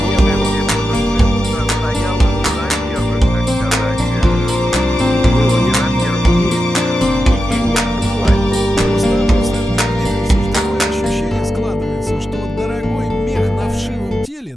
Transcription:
0.00 0.16 G1 loud
0.00 1.17 G2 medium
0.00 0.92 A#3 medium
0.00 0.68 D4 medium
0.00 0.41 A#4 medium
0.00 3.18 A#4 medium
0.00 1.17 G5 medium
0.00 3.18 D6 medium
0.18 0.65 G1 loud
0.18 2.19 G3 medium
0.18 kick loud
0.41 1.70 A#4 medium
0.41 tambourine medium
0.69 0.93 A1 loud
0.69 1.94 D4 medium
0.69 clap loud
0.93 1.20 F1 medium
0.93 1.44 A#3 medium
0.93 tambourine medium
1.18 1.55 G1 loud
1.18 3.21 G2 medium
1.18 3.20 A5 medium
1.18 kick loud
1.44 2.95 A#3 medium
1.44 tambourine medium
1.58 1.93 A1 medium
1.70 2.46 A#4 medium
1.70 clap loud
1.95 2.42 G1 medium
1.95 2.71 D4 medium
1.95 tambourine medium
2.20 3.27 G3 medium
2.20 kick loud
2.45 2.93 D2 medium
2.45 3.51 A#4 medium
2.45 clap medium
2.45 tambourine medium
2.71 3.51 D4 medium
2.71 clap loud
2.96 3.20 A1 medium
2.96 3.47 A#3 medium
2.96 tambourine medium
3.22 3.57 A#1 medium
3.22 7.22 C5 medium
3.22 7.22 A#5 medium
3.22 11.27 D6 medium
3.22 kick loud
3.47 4.99 C4 medium
3.47 tambourine medium
3.60 3.95 A1 medium
3.72 4.49 A#4 medium
3.72 clap loud
3.98 4.21 A#1 loud
3.98 4.76 D4 medium
3.98 tambourine medium
4.23 4.70 A#1 medium
4.23 6.26 F3 medium
4.23 kick loud
4.48 5.77 A#4 medium
4.48 tambourine medium
4.73 4.97 C2 medium
4.73 6.01 D4 medium
4.73 clap loud
4.99 5.23 A1 medium
4.99 5.50 C4 medium
4.99 tambourine soft
5.24 5.63 A#1 loud
5.24 7.26 A#2 medium
5.24 kick loud
5.49 7.00 C4 medium
5.49 tambourine medium
5.63 6.01 C2 medium
5.75 6.52 A#4 medium
5.75 clap loud
5.99 6.51 A#1 loud
5.99 6.76 D4 medium
5.99 tambourine medium
6.25 7.32 F3 medium
6.25 kick loud
6.51 7.03 F2 medium
6.51 7.74 A#4 medium
6.51 tambourine medium
6.76 8.00 D4 medium
6.76 clap loud
7.01 7.24 F1 loud
7.01 7.31 C4 medium
7.01 tambourine medium
7.25 7.62 G1 loud
7.25 9.27 G2 medium
7.25 11.27 A#4 medium
7.25 9.26 G5 medium
7.25 kick loud
7.51 9.03 A#3 medium
7.51 tambourine medium
7.65 8.00 F1 loud
7.75 8.51 A#4 medium
7.75 clap loud
8.01 8.26 G1 loud
8.01 8.77 D4 medium
8.01 tambourine medium
8.25 8.74 G1 medium
8.25 10.29 G3 medium
8.25 kick loud
8.52 9.79 A#4 medium
8.52 tambourine medium
8.77 9.02 A1 loud
8.77 10.05 D4 medium
8.77 clap medium
9.03 9.27 F1 medium
9.03 9.53 A#3 medium
9.03 tambourine medium
9.28 9.64 G1 loud
9.28 11.30 G2 medium
9.28 11.29 F5 medium
9.28 kick loud
9.53 11.03 A#3 medium
9.53 tambourine medium
9.67 10.06 A#1 medium
9.79 10.55 A#4 medium
9.79 clap loud
10.05 10.51 G1 medium
10.05 10.79 D4 medium
10.05 tambourine medium
10.29 12.10 G3 medium
10.29 kick loud
10.55 11.02 D2 medium
10.55 11.31 A#4 medium
10.55 clap medium
10.55 tambourine medium
10.80 11.82 D4 medium
10.80 clap loud
11.04 11.29 F1 medium
11.04 11.56 A#3 medium
11.04 tambourine medium
11.31 12.04 G1 medium
11.31 13.34 G2 medium
11.31 12.06 A4 medium
11.57 12.83 A#3 soft
11.82 12.32 D4 soft
12.07 12.79 G1 medium
12.07 12.56 A4 medium
12.33 13.85 D4 medium
12.57 13.08 A4 medium
12.83 13.07 A1 medium
12.83 13.60 A#3 medium
13.10 13.35 F1 medium
13.10 13.35 A4 medium
13.35 14.07 G1 medium
13.35 14.26 G2 medium
13.35 14.10 A4 medium
13.61 14.26 A#3 soft
13.87 14.26 D4 soft
14.11 14.26 G1 medium
14.11 14.26 A4 medium

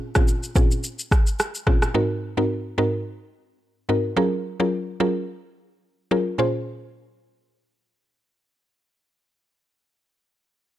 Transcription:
0.00 0.12 A#2 medium
0.00 0.12 C4 medium
0.00 0.12 C#4 medium
0.00 0.12 F4 medium
0.00 0.12 G#4 loud
0.15 0.53 A#2 medium
0.15 0.53 C4 medium
0.15 0.53 C#4 medium
0.15 0.53 F4 medium
0.15 0.53 G#4 medium
0.15 kick medium
0.15 cross-stick medium
0.15 shaker medium
0.28 shaker medium
0.43 shaker soft
0.55 0.81 A#2 medium
0.55 0.81 C4 medium
0.55 0.82 C#4 medium
0.55 0.82 F4 medium
0.55 0.82 G#4 medium
0.55 kick medium
0.55 shaker soft
0.71 shaker medium
0.84 shaker medium
0.99 shaker medium
1.11 kick medium
1.11 cross-stick medium
1.11 shaker soft
1.27 shaker soft
1.39 cross-stick medium
1.39 shaker medium
1.55 shaker medium
1.67 1.88 A#2 medium
1.67 1.88 C4 medium
1.67 1.88 C#4 medium
1.67 1.89 F4 medium
1.67 1.89 G#4 medium
1.67 kick medium
1.67 cross-stick medium
1.82 cross-stick medium
1.82 shaker soft
1.94 2.34 G#2 medium
1.94 2.34 C4 medium
1.94 2.34 D#4 medium
1.94 2.34 F#4 medium
1.94 2.34 A#4 loud
2.37 2.75 G#2 medium
2.37 2.75 C4 medium
2.37 2.75 D#4 medium
2.37 2.75 F#4 medium
2.37 2.75 A#4 medium
2.78 3.04 G#2 medium
2.78 3.04 C4 medium
2.78 3.04 D#4 medium
2.78 3.04 F#4 medium
2.78 3.04 A#4 medium
3.89 4.10 G#2 medium
3.89 4.11 C4 medium
3.89 4.11 D#4 medium
3.89 4.11 F#4 medium
3.89 4.11 A#4 medium
4.17 4.56 F#3 medium
4.17 4.56 C#4 medium
4.17 4.56 F4 medium
4.17 4.56 G#4 medium
4.17 4.56 A#4 loud
4.60 4.97 F#3 medium
4.60 4.97 C#4 medium
4.60 4.97 F4 medium
4.60 4.97 G#4 medium
4.60 4.97 A#4 medium
5.00 5.26 F#3 medium
5.00 5.26 C#4 medium
5.00 5.26 F4 medium
5.00 5.26 G#4 medium
5.00 5.26 A#4 medium
6.11 6.33 F#3 medium
6.11 6.33 C#4 medium
6.11 6.33 F4 medium
6.11 6.33 G#4 medium
6.11 6.33 A#4 medium
6.38 10.07 A#2 medium
6.38 10.07 C#4 medium
6.38 10.07 F4 medium
6.38 10.07 G#4 medium
6.38 10.07 C5 loud

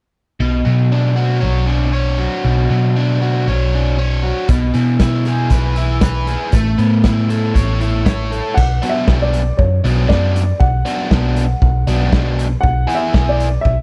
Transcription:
0.40 0.61 B1 medium
0.40 1.96 B2 medium
0.65 1.44 B2 medium
0.65 1.93 F#3 soft
0.92 1.65 D4 medium
1.16 2.17 F#4 medium
1.41 2.27 B1 medium
1.41 1.91 C#5 medium
1.66 2.95 D4 medium
1.93 3.21 C#5 medium
2.18 3.21 F#4 medium
2.44 2.66 B1 medium
2.44 3.72 B2 medium
2.70 3.49 B2 medium
2.70 3.98 F#3 soft
2.96 3.73 D4 medium
3.22 4.22 F#4 medium
3.47 4.31 B1 medium
3.47 3.97 C#5 medium
3.74 4.50 D4 medium
3.98 4.49 C#5 medium
4.23 4.49 F#4 medium
4.49 4.70 B1 medium
4.49 5.76 B2 medium
4.49 kick loud
4.49 closed hi-hat medium
4.74 5.52 B2 medium
4.74 6.02 E3 medium
4.74 closed hi-hat soft
5.00 5.76 E4 medium
5.00 kick medium
5.00 snare medium
5.00 closed hi-hat medium
5.13 snare soft
5.25 6.26 G#4 medium
5.25 closed hi-hat medium
5.50 6.35 B1 medium
5.50 6.02 B4 medium
5.50 kick medium
5.50 closed hi-hat medium
5.76 6.53 E4 medium
5.76 closed hi-hat medium
6.01 6.56 B4 medium
6.01 kick loud
6.01 snare loud
6.01 closed hi-hat medium
6.27 6.53 G#4 medium
6.27 closed hi-hat medium
6.52 6.74 A1 medium
6.52 7.81 A3 medium
6.52 kick loud
6.52 closed hi-hat medium
6.78 7.57 A2 medium
6.78 8.05 B3 medium
6.78 closed hi-hat soft
7.04 7.80 E4 medium
7.04 kick medium
7.04 snare medium
7.04 closed hi-hat medium
7.17 snare soft
7.29 8.30 A4 medium
7.29 closed hi-hat medium
7.55 8.39 A1 medium
7.55 8.04 C#5 medium
7.55 kick loud
7.55 closed hi-hat medium
7.81 8.57 E4 medium
7.81 closed hi-hat soft
8.05 8.57 C#5 medium
8.05 kick medium
8.05 snare loud
8.05 closed hi-hat medium
8.32 8.57 A4 medium
8.32 closed hi-hat medium
8.54 8.78 B1 medium
8.54 8.91 F#5 medium
8.54 kick loud
8.54 crash medium
8.82 9.07 B2 medium
8.82 9.07 F#3 medium
8.82 9.07 B3 medium
8.82 9.07 D4 medium
8.82 closed hi-hat medium
8.89 9.25 E5 medium
9.07 9.50 B1 medium
9.07 9.41 B2 medium
9.07 9.41 F#3 medium
9.07 9.41 B3 medium
9.07 9.41 D4 medium
9.07 kick loud
9.07 snare medium
9.22 9.58 D5 medium
9.33 closed hi-hat medium
9.57 9.80 F#2 medium
9.57 10.05 C#5 medium
9.57 kick medium
9.84 10.05 B1 medium
9.84 10.07 B2 medium
9.84 10.07 F#3 medium
9.84 10.08 B3 medium
9.84 10.08 D4 loud
9.84 closed hi-hat medium
10.08 10.52 F#2 medium
10.08 10.42 B2 medium
10.08 10.42 F#3 medium
10.08 10.42 B3 medium
10.08 10.42 D4 medium
10.08 10.61 D5 medium
10.08 kick loud
10.08 snare loud
10.36 closed hi-hat medium
10.60 10.81 B1 medium
10.60 12.08 F#5 medium
10.60 kick loud
10.85 11.09 B2 medium
10.85 11.10 F#3 medium
10.85 11.10 B3 medium
10.85 11.10 D4 medium
10.85 closed hi-hat medium
11.10 11.53 B1 medium
11.10 11.44 B2 medium
11.10 11.44 F#3 medium
11.10 11.44 B3 medium
11.10 11.44 D4 medium
11.10 kick medium
11.10 snare loud
11.36 closed hi-hat medium
11.62 11.83 B1 medium
11.62 kick medium
11.87 12.08 B1 medium
11.87 12.12 B2 medium
11.87 12.12 F#3 medium
11.87 12.12 B3 medium
11.87 12.13 D4 medium
11.87 closed hi-hat medium
12.13 12.55 B1 medium
12.13 12.46 B2 medium
12.13 12.46 F#3 medium
12.13 12.46 B3 medium
12.13 12.46 D4 medium
12.13 kick loud
12.13 snare loud
12.39 closed hi-hat medium
12.61 12.84 B1 loud
12.61 12.93 F#5 medium
12.61 kick loud
12.87 13.12 E3 medium
12.87 13.13 B3 medium
12.87 13.14 E4 medium
12.87 13.13 G#4 medium
12.87 closed hi-hat medium
12.95 13.31 E5 medium
13.13 13.56 B1 medium
13.13 13.47 E3 medium
13.13 13.47 B3 medium
13.13 13.47 E4 medium
13.13 13.47 G#4 medium
13.13 kick loud
13.13 snare medium
13.29 13.65 D5 medium
13.40 closed hi-hat medium
13.61 13.83 B1 medium
13.61 13.83 E5 medium
13.61 kick medium

